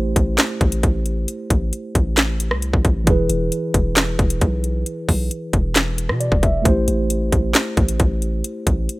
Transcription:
Already playing: A1 A3 E4 G4 C5
0.16 A1, kick, closed hi-hat
0.38 snare, clap, closed hi-hat
0.61 A1, kick, closed hi-hat
0.72 closed hi-hat
0.83 A1, kick, closed hi-hat
1.06 closed hi-hat
1.28 closed hi-hat
1.50 A1, kick, closed hi-hat
1.73 closed hi-hat
1.95 A1, kick, closed hi-hat
2.17 snare, clap, closed hi-hat
2.40 closed hi-hat
2.51 C2, cross-stick
2.62 closed hi-hat
2.73 A1, kick
2.85 A1, kick, closed hi-hat
3.04 E1 E3 E4, kick, closed hi-hat
3.08 G#4 B4
3.29 E1, closed hi-hat
3.52 closed hi-hat
3.74 E1, kick, closed hi-hat
3.97 snare, clap, closed hi-hat
4.19 E1, kick, closed hi-hat
4.30 closed hi-hat
4.41 B1, kick, closed hi-hat
4.64 closed hi-hat
4.86 closed hi-hat
5.09 B1, kick, open hi-hat
5.31 closed hi-hat
5.53 E1, kick, closed hi-hat
5.76 snare, clap, closed hi-hat
5.98 closed hi-hat
6.09 B2, cross-stick
6.20 D5, closed hi-hat
6.32 E1, kick
6.43 E1 E5, kick, closed hi-hat
6.62 A1 A3 E4, kick, closed hi-hat
6.66 G4 C5
6.88 A1, closed hi-hat
7.10 closed hi-hat
7.32 A1, kick, closed hi-hat
7.55 snare, clap, closed hi-hat
7.77 A1, kick, closed hi-hat
7.88 closed hi-hat
8.00 A1, kick, closed hi-hat
8.22 closed hi-hat
8.44 closed hi-hat
8.67 A1, kick, closed hi-hat
8.89 closed hi-hat

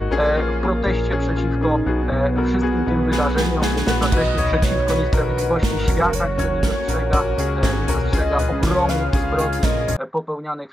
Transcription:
Already playing: D#3 A#3 D#4 F#4 G#4
0.11 A#1 A#2 A#3 C#4 G#4
0.36 A#3 C#4 F4
0.61 A#3 C#4 G#4
0.86 A#1 A#3 C#4 G#4
1.11 A#3 C#4 G#4
1.35 A#3 C#4 F4
1.61 A#3 C#4 D#4 G#4
1.86 B1 B2 B3 F#4 G#4
2.02 B3
2.12 B1
2.36 B3 F#4 A#4
2.61 B3 F#4 G#4
2.86 B1 B3 F#4 B4
3.12 B3 F#4 G#4, snare
3.36 B3 F#4 G#4, snare
3.61 B3 F#4 G#4, snare
3.76 snare
3.86 A#1 B3 F#4 B4, snare
4.01 snare
4.12 B1 B2 B3 D#4 F#4 B4 D#5, kick, crash
4.37 D#4 F#4 C#5, closed hi-hat, floor tom
4.52 B1
4.62 B1 D#4 F#4 B4 C#5, kick, snare, closed hi-hat
4.87 D#4 F#4 B4, snare, closed hi-hat
5.12 B1 D#4 F#4 A#4 B4, kick, closed hi-hat
5.37 D#4 F#4 B4, closed hi-hat
5.63 G#1 D#4 F#4 A#4, kick, snare, closed hi-hat
5.88 F#1 A#3 C#4 F#4 A#4, kick, closed hi-hat, floor tom
6.13 F#1 C#5, closed hi-hat
6.37 C#4 F#4 C#5, closed hi-hat, floor tom
6.63 C#4 F#4 A#4 C#5, kick, snare, closed hi-hat
6.88 A#1 C#4 F#4 A#4, closed hi-hat
7.13 C#4 F#4 A#4, kick, closed hi-hat
7.38 C#2 C#4 F#4 G#4, closed hi-hat
7.63 G#1 C#4 F#4 G#4, kick, snare, closed hi-hat
7.87 B1 C#4 F#4 A#4, closed hi-hat, floor tom
8.13 C#2 C#3 C#4 F4 G#4 D#5, kick, closed hi-hat
8.38 C#4 F4 B4, closed hi-hat, floor tom
8.52 C#2
8.62 C#2 C#4 F4 A#4 C#5, kick, snare, clap, closed hi-hat
8.88 C#4 F4 B4 F5, snare, closed hi-hat
9.13 C#2 C#4 F4 G#4 F5, kick, closed hi-hat
9.38 C#4 F4 G#4, closed hi-hat
9.53 closed hi-hat
9.63 A#1 C#4 F4 A#4 D#5, kick, snare, clap, closed hi-hat
9.88 A#1 C#4 F4 G#4, closed hi-hat, floor tom

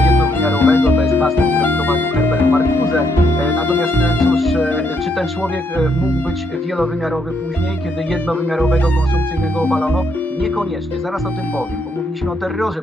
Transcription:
Already playing: C2 C3 A#3 D#4 G5
0.09 F4
0.35 G2 D#4 F5, frame drum
0.60 C4, frame drum
0.86 D2 D#4 D#5, frame drum
1.11 F4
1.37 D#2 D#3 G3 F4 G5, frame drum
1.63 D#4 F5 F6
1.84 A#6
1.88 F4, frame drum
2.00 C7
2.14 A#1 D#4 D#5, frame drum
2.40 C4, frame drum
2.65 D#2 D4 D#5, frame drum
2.91 D#4
3.16 D#2 F4 F5, frame drum
3.43 D#4
3.68 F4, frame drum
3.93 A#1 D#4
4.20 C4, frame drum
4.45 D#2 D4 D#5
4.71 D#4 F5, frame drum
4.79 D#5
4.84 F5
4.97 F2 F4 G5
5.23 D#4 F5
5.49 F4 G#5
5.75 C2 D#4 F5
6.01 C4
6.27 F2 D#4
6.52 F4 C5
6.78 A#1 F4
7.04 D#4
7.30 F4 A#4
7.55 F2 D#4 F5
7.80 D4 D#5
8.06 A#1 D#4 D5
8.31 F4 C5
8.56 C2 F4 D#5
8.82 D#4 A#5
9.08 F4 G#5
9.35 G2 D#4 G5
9.63 C4
9.87 D2 D#4 D#5
10.13 F4 D5
10.40 D#2 F4
10.66 D#4
10.91 F4 C5
11.17 A#1 D#4 G5
11.43 D4
11.69 D#2 D#4
11.96 F4
12.21 F2 F4, frame drum
12.48 D#4

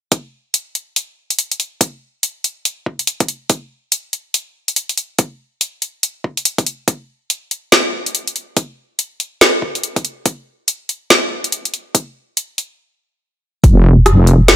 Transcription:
0.12 kick, closed hi-hat
0.54 closed hi-hat
0.75 closed hi-hat
0.96 closed hi-hat
1.30 closed hi-hat
1.39 closed hi-hat
1.52 closed hi-hat
1.60 closed hi-hat
1.81 kick, closed hi-hat
2.23 closed hi-hat
2.44 closed hi-hat
2.65 closed hi-hat
2.86 kick
2.99 closed hi-hat
3.07 closed hi-hat
3.20 kick, closed hi-hat
3.28 closed hi-hat
3.50 kick, closed hi-hat
3.92 closed hi-hat
4.13 closed hi-hat
4.34 closed hi-hat
4.68 closed hi-hat
4.76 closed hi-hat
4.89 closed hi-hat
4.97 closed hi-hat
5.19 kick, closed hi-hat
5.61 closed hi-hat
5.82 closed hi-hat
6.03 closed hi-hat
6.24 kick
6.37 closed hi-hat
6.45 closed hi-hat
6.58 kick, closed hi-hat
6.66 closed hi-hat
6.88 kick, closed hi-hat
7.30 closed hi-hat
7.51 closed hi-hat
7.72 snare, closed hi-hat
8.06 closed hi-hat
8.15 closed hi-hat
8.27 closed hi-hat
8.36 closed hi-hat
8.57 kick, closed hi-hat
8.99 closed hi-hat
9.20 closed hi-hat
9.41 snare, closed hi-hat
9.62 kick
9.75 closed hi-hat
9.83 closed hi-hat
9.96 kick, closed hi-hat
10.05 closed hi-hat
10.26 kick, closed hi-hat
10.68 closed hi-hat
10.89 closed hi-hat
11.10 snare, closed hi-hat
11.44 closed hi-hat
11.52 closed hi-hat
11.65 closed hi-hat
11.74 closed hi-hat
11.95 kick, closed hi-hat
12.37 closed hi-hat
12.58 closed hi-hat
13.64 F1, kick, closed hi-hat
14.06 cross-stick, closed hi-hat
14.27 closed hi-hat
14.48 snare, closed hi-hat

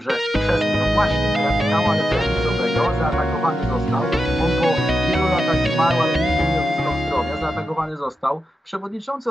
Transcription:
0.10 A#4
0.34 G#1 G#2 B2 D#3 G#3 D#4 G#4 B4 D#5
0.61 D#5
0.73 G#2 D#4 G#4 B4 D#5
0.85 G#1
1.10 B1 D#4 G#4 B4 D#5
1.36 F5
1.49 G#1
1.60 G#2 D#5
1.86 G#2
1.99 D#4 G#4 B4 D#5
2.11 A#1 A#2 C#3 F#3 A#3 C#4 F4 F#4 A#4 C#5 F5
2.25 B1
2.36 A#1
2.75 A#2 F4 F#4 A#4 C#5
2.87 A#1
3.12 C#2 F4 F#4 A#4 C#5
3.62 A#1
3.88 A#2
4.01 F4 F#4 A#4 C#5
4.12 B1 B2 B3 D#4 F#4 B4 C#5
4.27 C2
4.38 B1
4.64 C#5
4.77 B2 D#4 F#4 B4 C#5
4.88 B1 D#5
5.13 D#2 D#4 F#4 B4 C#5 F#5
5.39 D#5
5.53 B1
5.64 B2 C#5
5.89 B2 D#5
6.02 D#4 F#4 B4 C#5
6.14 C#2 F5
6.28 D2
6.39 C#2 C#3 F3 G#3 D#4 F4 G#4 C#5
6.78 C#3 D#4 F4 G#4 C#5
6.90 C#2
7.15 D#2 D#4 F4 G#4 C#5
7.40 C#2
7.54 G#2
7.79 G#1
8.04 C#2 D#4 F4 G#4 C#5
8.16 D#2
8.30 D2

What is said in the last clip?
że przez, no właśnie, radykała, ale prawicowego zaatakowany został. On po wielu latach zmarł, ale nigdy nie odzyskał zdrowia. Zaatakowany został przewodniczący